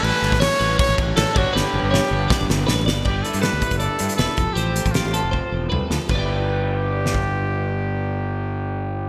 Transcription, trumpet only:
\new Staff \with { instrumentName = "Trumpet" } { \time 4/4 \key g \lydian \tempo 4 = 158 b'4 cis''4 cis''8 r8 a'8 fis'8 | g'2. r4 | \key g \mixolydian g'8 a'8 b'4 a'4 a'4 | g'4 f'2 r4 |
g'1~ | g'1 | }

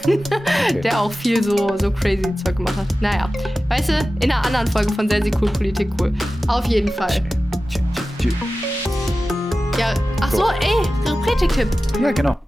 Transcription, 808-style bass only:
\new Staff \with { instrumentName = "808-style bass" } { \clef bass \time 4/4 \key f \minor \tempo 4 = 136 r1 | f,,8 f,,8 r8 f,,4 f,,8 f,,4 | aes,,8 aes,,8 c,8 aes,,4 aes,,8 r8 aes,,8 | des,8 des,4 des,8. ees,16 des,8 des,8 r8 |
bes,,8 bes,,8 bes,,8 bes,,8 r8 bes,,8 r4 | f,,8 f,,8 r8 f,,4 f,,8 f,,4 | aes,,8 aes,,8 c,8 aes,,4 aes,,8 r8 aes,,8 | }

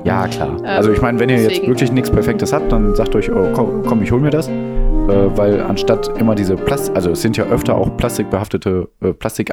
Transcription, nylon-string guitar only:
\new Staff \with { instrumentName = "Nylon-string guitar" } { \time 4/4 \key bes \mixolydian \tempo 4 = 143 << { <aes d' g'>4. <aes d'>4. <aes d' g'>8 r8 | <ees bes d'>8 <ees bes d'>8 <ees bes d'>8 r8 <ees bes d'>8 r8 <g des' f'>8 r8 | <bes c' g'>8 r8 <bes c' g'>4. <bes c' g'>4. | <aes d' g'>4 <aes d' g'>4 r8 <aes d' g'>4 <g d' f'>8~ |
<g d' f'>4 r8 <g d' f'>4. <g d' f'>8 r8 | } \\ { bes,2 f,2 | c2 g,4 r4 | c2 c2 | bes,2 f2 |
ees2 bes,2 | } >> }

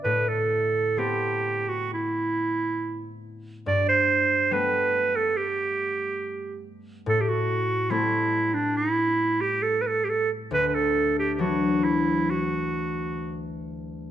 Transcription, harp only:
\new Staff \with { instrumentName = "Harp" } { \clef bass \time 4/4 \key a \dorian \tempo 4 = 68 a,4 <a b c'>2. | g,4 <g a b>2. | a,4 <g a c'>2. | d,4 <e fis d'>2. | }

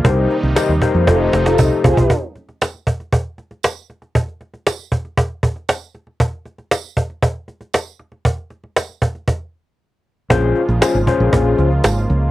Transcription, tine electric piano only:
\new Staff \with { instrumentName = "Tine electric piano" } { \time 4/4 \key bes \dorian \tempo 4 = 117 <ees' g' bes' c''>8 r8 <ees' g' bes' c''>8 <ees' g' bes' c''>8 <ees' g' a' c''>4. r8 | r1 | r1 | r1 |
r1 | <des' f' aes' c''>8 r8 <des' f' aes' c''>8 <des' f' aes' c''>4 r4. | }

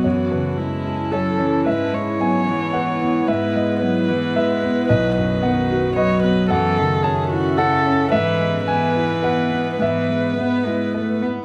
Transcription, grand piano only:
<<
  \new Staff \with { instrumentName = "Grand piano" } { \time 3/4 \key e \major \tempo 4 = 111 cis''8 b'4. cis''4 | e''4 gis''4 fis''4 | e''8 dis''4. e''4 | dis''4 fis''4 dis''4 |
fis''4 a''4 fis''4 | e''4 gis''4 fis''4 | e''2~ e''8 r8 | }
  \new Staff \with { instrumentName = "Grand piano" } { \time 3/4 \key e \major fis,8 cis8 cis'8 e'8 a'8 cis'8 | gis,8 gis8 b8 e'8 b'8 b8 | gis,8 gis8 b8 e'8 b'8 b8 | b,,8 fis,8 b8 fis'8 b'8 b8 |
fis,8 cis8 cis'8 e'8 a'8 cis'8 | gis,8 gis8 b8 e'8 b'8 b8 | gis,8 gis8 b8 e'8 b'8 b8 | }
>>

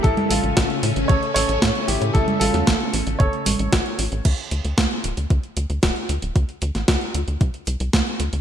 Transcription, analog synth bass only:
\new Staff \with { instrumentName = "Analog synth bass" } { \clef bass \time 4/4 \key a \phrygian \tempo 4 = 114 a,,16 r16 a,,16 a,,16 a,,16 r16 a,16 a,,16 a,,16 r16 a,,16 a,,16 a,16 r16 a,,16 a,16 | a,,16 r16 a,,16 e,16 a,,16 r16 a,,16 a,,16 g,,16 r16 a,,16 a,,16 a,,16 r16 a,,16 a,,16 | d,16 r16 d,16 d,16 d,16 r16 d,,16 d,16 d,16 r16 d,16 d,16 d,,16 r16 d,16 d,,16 | d,16 r16 d,16 a,,16 d,16 r16 d,16 d,16 c,16 r16 c,16 c,16 d,16 r16 d,16 d,16 | }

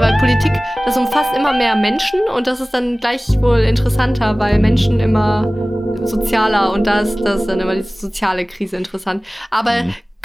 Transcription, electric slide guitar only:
\new Staff \with { instrumentName = "Electric slide guitar" } { \time 12/8 \key g \mixolydian \tempo 4. = 47 <f'' a''>8 <f'' a''>8 <b' g''>8 <b' g''>8 g''2~ g''8 r4. | r1. | }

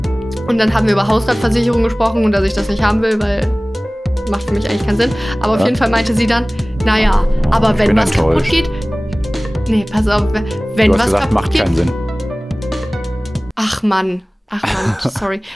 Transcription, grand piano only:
\new Staff \with { instrumentName = "Grand piano" } { \time 4/4 \key c \lydian \tempo 4 = 142 a'8. b'16 c''8. b'8. a'8 g'8 a'8 | b'8. c''16 d''8. c''8. b'4. | a'8. b'16 c''8. b'8. a'8 g'8 e'8 | b'8. c''16 d''8. c''8. b'4. |
a'8. b'16 c''8. b'8. a'8 g'8 a'8 | b'8. c''16 d''8. c''8. b'4. | a'8. b'16 c''8. b'8. a'8 g'8 e'8 | b'8. c''16 d''8. c''8. b'4. | }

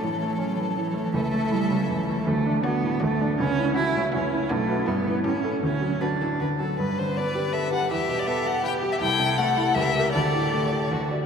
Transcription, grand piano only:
\new Staff \with { instrumentName = "Grand piano" } { \time 3/4 \key d \major \tempo 4 = 161 a,8 a8 cis'8 e8 a,8 a8 | cis,8 a8 e'8 cis8 cis,8 a8 | d,8 d'8 fis'8 a,8 d,8 d'8 | cis,8 e'8 fis'8 cis8 cis,8 e'8 |
b,,8 <fis' b'>8 g,8 <e' b'>8 a,8 <e' a'>8 | d,8 fis8 fis'8 a,8 d,8 fis8 | \key g \major g,8 d8 b8 g'8 b'8 g'8 | e,8 b,8 b8 g'8 b'8 g'8 |
c,8 c8 a8 e'8 cis,8 <g' ais'>8 | d,8 a,8 a8 g'8 d,8 <fis' d''>8 | }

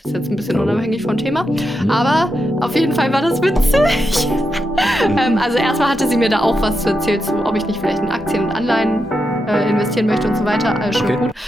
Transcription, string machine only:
\new Staff \with { instrumentName = "String machine" } { \clef bass \time 4/4 \key b \phrygian \tempo 4 = 106 << { d'1~ | d'1~ | d'2.~ d'8 e'8~ | e'1 |
d'1 | } \\ { <b, fis a>1~ | <b, fis a>2.~ <b, fis a>8 <e, e g>8~ | <e, e g>1~ | <e, e g>1 |
<b, fis a>1 | } >> }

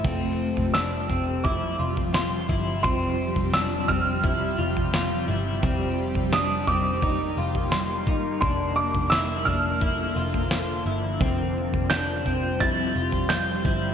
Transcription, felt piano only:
\new Staff \with { instrumentName = "Felt piano" } { \time 4/4 \key c \mixolydian \tempo 4 = 86 r4 e'''4 d'''4 c'''4 | c'''4 e'''8 f'''4 r4. | r4 ees'''8 d'''4. c'''4 | c'''8 d'''8 e'''8 f'''4 r4. |
r4 g'''4 a'''4 g'''4 | }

